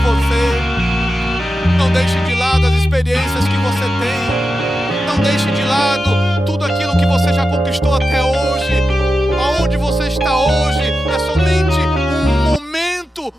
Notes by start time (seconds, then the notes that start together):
Already playing: C#2 C#4 A#4
0.22 C#4 A#4
0.51 A#3 F#4
0.77 A#1 A#3 F#4
1.09 A#3 F#4
1.39 G3 D#4
1.65 F2
1.69 G3 D#4
1.98 G3 D#4
2.29 G4
2.53 D#2
3.15 C#4 A#4
3.40 G2
3.46 C#4 A#4
3.76 C#4 A#4
4.04 A#3 F#4
4.28 A#2 A#3 D4 G#4 C5
4.32 F#4
4.59 A#3 D4 F#4 G#4 C5
4.88 F3 C#4 D4 G#4 C5
5.17 G#2 D4 G#4 C5
5.22 F3 C#4
5.47 F3 D4 G#4 C5
5.52 C#4
5.78 D4 F4 G#4 C5
6.06 G2 D4 G#4 C5
6.36 D4 G#4 C5
6.65 D4 G#4 C5
6.70 F5
6.93 F2 D4 G#4 C5
7.23 D4 G#4 C5
7.52 D4 G#4 C5
7.82 D2 D4 G#4 C5
8.02 G5
8.11 D4 G#4 C5
8.35 F5
8.42 D4 G#4 C5
8.62 C5
8.69 C2 D4 G#4 C5
8.90 G4
8.99 D4 G#4 C5
9.28 D4 G#4 C5
9.32 F4
9.58 A#1 D4 G#4 C5
9.88 D4 G#4 C5
10.16 D4 G#4 C5
10.22 G#5
10.45 D2 D4 G#4 C5
10.49 F#5
10.75 D4 G#4 C5
10.81 C#5
11.05 D4 G#4 A#4 C5
11.35 D#2 F4 G4 C#5
11.39 F#4
11.65 F4 G4 C#5
11.69 D#4
11.93 F4 G4 C#5
11.97 C#4
12.23 C#2 F4 G4 C#5
12.28 A#3
12.52 F4 G4 C#5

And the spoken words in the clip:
você. Não deixe de lado as experiências que você tem. Não deixe de lado tudo aquilo que você já conquistou até hoje. Aonde você está hoje é somente um momento